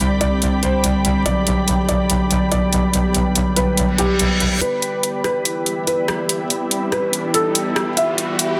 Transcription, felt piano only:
0.21 D5
0.63 C5
1.26 D5
1.89 D5
2.52 D5
3.56 B4
3.98 G4
4.61 B4
5.24 B4
5.87 B4
6.92 B4
7.34 A4
7.97 E5

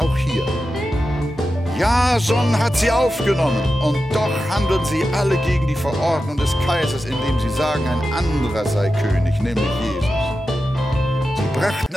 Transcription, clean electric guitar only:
Already playing: C5
0.29 C5
0.65 B4
0.74 A4
2.29 D5
2.75 E5
3.19 D5
3.47 C5
3.64 C5
3.95 A4
4.26 C5
4.56 C5
5.01 A4
5.31 C5
6.39 C5
6.67 C5
6.83 D5
7.12 C5
7.57 C5
8.03 G#4
9.58 D5
10.03 E5
10.48 D5
10.78 C5
10.95 C5
11.25 A4
11.40 G4
11.70 A4

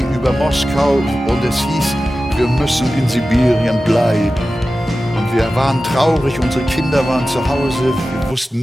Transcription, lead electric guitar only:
0.28 C#5
0.55 F5
1.08 G5
1.32 F5
1.58 A#5
1.83 G#5
2.34 A5
2.60 G5
2.87 F5
3.38 D#5
4.41 D5
4.67 F5
5.17 G5
5.42 F5
5.67 A#5
6.42 F5
6.67 A5
7.21 A#5
7.47 A5
7.75 C6

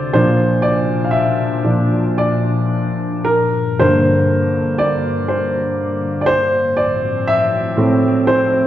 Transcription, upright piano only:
Already playing: C5 D5
0.13 A#2 F3 D4 C5
0.62 D5
1.04 F5
1.11 E5
1.64 A#2 F3 D4
2.18 D5
3.25 A#4
3.79 G2 D3 A#3 C5
4.78 D5
5.28 C5
6.21 D5
6.26 C5
6.77 D5
7.27 E5
7.77 A2 A3 C4
8.27 C5

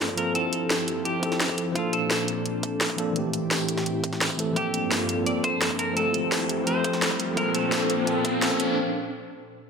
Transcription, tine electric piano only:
Already playing: F3 A#3 C4 A4
0.16 F3 A#3 C4 A4
0.32 F3 C4
0.36 E4 A4
1.20 F3 C4
1.24 E4 A4
1.72 F3 A#3
1.76 D4 A4
2.97 F3 A#3 D4 A4
3.13 E3 A3
3.17 C4 G4
4.37 E3 A3 C4 A4
4.53 F3 A#3
4.57 C4 A4
5.23 F3 A#3
5.27 C4 A4
5.93 F3 A3
5.97 C4 A4
6.64 F3 A3
6.68 C4 A4
7.34 F3 A#3
7.38 C4 A4
7.69 F3 A#3
7.73 C4 A4
8.04 F3 A#3
8.08 C4 A4
8.39 F3 A#3
8.43 C4 A4

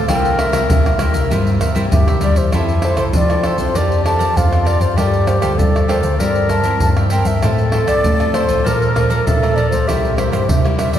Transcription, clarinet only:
0.08 A#4
1.92 G4
2.53 E4
3.14 F4
3.76 G4
4.37 F4
4.98 G4
5.58 A4
6.19 A#4
7.42 A4
8.65 A#4
9.26 A4
9.87 G4

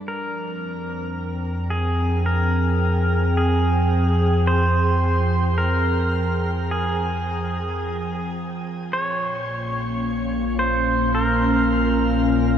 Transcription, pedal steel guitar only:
0.08 A#4
1.70 G#4
2.26 A#4
3.37 G#4
4.47 C5
5.58 A#4
6.71 G#4
8.93 C#5
10.59 C5
11.15 A#4

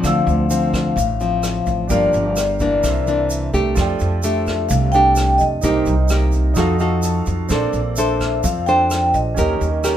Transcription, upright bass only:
0.04 D2
0.27 D2
0.97 A1
1.67 A1
1.90 G1
2.14 G1
2.84 C2
3.54 C2
3.77 F2
4.01 F2
4.71 C2
5.41 F2
5.64 C2
5.87 C2
6.57 F2
7.27 F2
7.50 A#1
7.73 A#1
8.44 F2
9.14 A#1
9.38 D#2
9.61 D#2

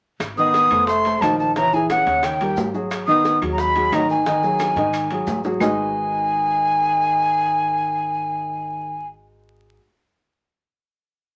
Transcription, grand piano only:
0.38 D#3 D#4 D#5
0.72 A3 A4 C5
1.06 A3 A4 C5
1.22 D#3 D#4 D#5
1.56 C#3 C#4 C#5
1.73 E3 E4 G#4
2.07 C#3 C#4 C#5
2.41 G3 G4 A#4
2.74 F#3 F#4 G#4
3.08 D#3 D#4 D#5
3.42 F#3 F#4 G#4
3.76 F#3 F#4 G#4
3.93 D#3 D#4 D#5
4.27 D#3 D#4 D#5
4.43 F#3 F#4 G#4
4.77 D#3 D#4 D#5
5.11 F#3 F#4 G#4
5.45 F#3 F#4 G#4
5.60 G#3 D#4 F#4 G#4 B4 D#5

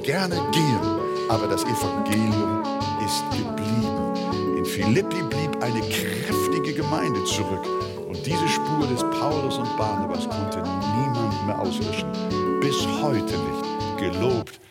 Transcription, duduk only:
0.31 D4
0.81 E4
0.98 F#4
1.30 E4
1.64 D4
1.82 C#4
2.16 C#4
2.32 E4
2.65 C#4
2.82 D4
3.32 B3
3.49 A3
3.82 C#4
4.32 F#4
4.81 C#4
4.98 E4
5.31 C#4
5.65 D4
6.31 F#4
6.80 D4
6.98 F#4
7.31 D4
7.64 F#4
8.31 D4
8.81 B3
8.98 E4
9.31 C#4
9.64 D4
10.07 C#4
10.14 B3
10.32 A3
10.65 C#4
10.82 D4
11.15 C#4
11.32 D4
11.66 B3
11.83 A3
12.31 F#4
12.80 C#4
12.98 E4
13.31 C#4
13.64 D4
13.97 C#4
14.14 A3

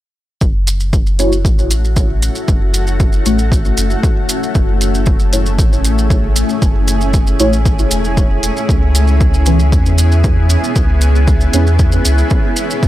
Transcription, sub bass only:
0.41 F#1
1.45 A1
2.48 F#1
3.26 A1
3.78 F#1
4.55 F#1
5.59 A1
6.62 F#1
7.40 A1
7.91 E1
8.69 C#2
9.72 E2
10.76 C#2
11.53 E2
12.05 C#2
12.83 C#2

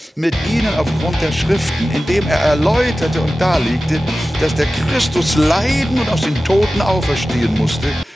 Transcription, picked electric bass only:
0.33 D#1
0.47 D#1
0.60 A1
0.73 D#1
0.87 D#1
1.01 D#1
1.13 G#1
1.27 D#1
1.40 D#1
1.54 D#1
1.67 D#1
1.81 D#1
1.94 muted picked electric bass stroke
2.08 D#1
2.21 D#1
2.34 F#1
2.47 D#1
2.61 D#1
2.74 D#1
2.88 D#1
3.01 D#1
3.15 D#1
3.28 D#1
3.42 D#1
3.55 B1
3.69 D#1
3.82 D#1
3.95 D#1
4.09 A#1
4.23 D#1
4.35 D#1
4.49 D#1
4.62 D#1
4.75 D#1
4.89 A1
5.02 D#1
5.15 D#1
5.28 D#1
5.42 G#1
5.54 D#1
5.69 D#1
5.82 D#1
5.95 D#1
6.09 D#1
6.23 muted picked electric bass stroke
6.36 D#1
6.50 D#1
6.63 F#1
6.76 D#1
6.91 D#1
7.03 D#1
7.18 D#1
7.31 D#1
7.44 D#1
7.58 D#1
7.71 D#1
7.83 E1

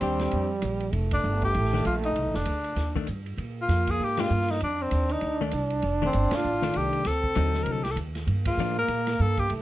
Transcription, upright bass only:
0.01 D#2
0.33 F2
0.62 A#1
0.93 F1
1.24 G1
1.55 A1
1.85 A#1
2.16 C2
2.26 A1
2.36 F1
2.46 D2
2.76 D#2
3.08 G2
3.37 A#2
3.68 F2
4.00 G#2
4.30 G2
4.62 F2
4.91 D#2
5.22 D2
5.53 C2
5.83 F1
6.14 G1
6.32 muted upright bass stroke
6.45 A1
6.76 C2
7.05 D2
7.36 D#2
7.66 C2
7.96 D#2
8.27 G2
8.57 A2
8.88 A#2
9.19 G2
9.50 C2

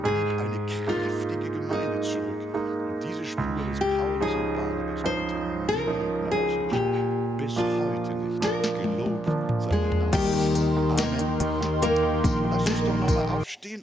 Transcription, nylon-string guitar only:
0.05 G#4
0.89 F4
1.73 D#4
3.81 G4
4.22 G#4
5.06 C5
5.69 A#4
6.31 G#4
6.73 G4
7.58 F4
8.44 A#4
9.72 G#3 G#4
10.15 G3 G4
10.99 A#3 A#4
11.83 A#3 A#4
12.66 A#3 A#4
13.29 G#4

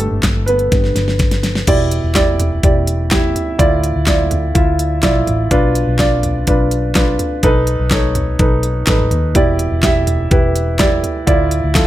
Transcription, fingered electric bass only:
0.11 G1
0.23 G1
0.72 G1
0.95 G1
1.68 E1
2.04 E1
2.64 E1
3.59 D2
3.96 D2
4.55 D2
5.03 B1
5.27 A1
5.51 B1
5.87 B1
6.48 B1
7.43 B1
7.79 B1
8.39 B1
8.87 A1
9.11 D#2
9.35 E1
9.72 E1
10.31 E1
11.27 D2
11.64 D2

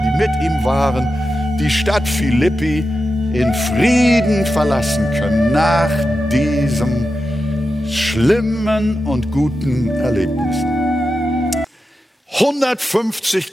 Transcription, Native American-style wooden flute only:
Already playing: F#5
3.40 E5
3.49 F#5
3.58 E5
3.65 F#5
3.71 E5
3.79 F#5
3.88 E5
3.97 F#5
4.05 E5
4.19 E5
4.25 D5
9.87 D5
10.37 G#5
10.44 F#5
11.53 E5

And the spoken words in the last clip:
die mit ihm waren, die Stadt Philippi in Frieden verlassen können nach diesen schlimmen und guten Erlebnissen. 150